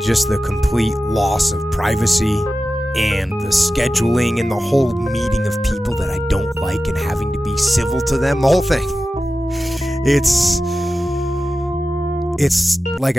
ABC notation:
X:1
M:4/4
L:1/8
Q:"Swing" 1/4=92
K:Dblyd
V:1 name="Tonewheel organ"
A A6 c- | c B A2 A F2 c- | c =B _B2 B A2 B- | B G3 =E2 E F- |
F6 z B |]
V:2 name="Tonewheel organ" clef=bass
C,,2 D,,2 E,,2 (3F,, E,, C,, | D,,2 (3A,, F,, D,, F,, F,, (3G,, F,, D,, | A,,2 D,,2 E,,2 D,,2 | C,,2 A,,, A,,, B,,,2 C,,2 |
F,,2 D,,2 E,,2 F,,2 |]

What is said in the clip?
just the complete loss of privacy and the scheduling and the whole meeting of people that I don't like and having to be civil to them. The whole thing. It's it's like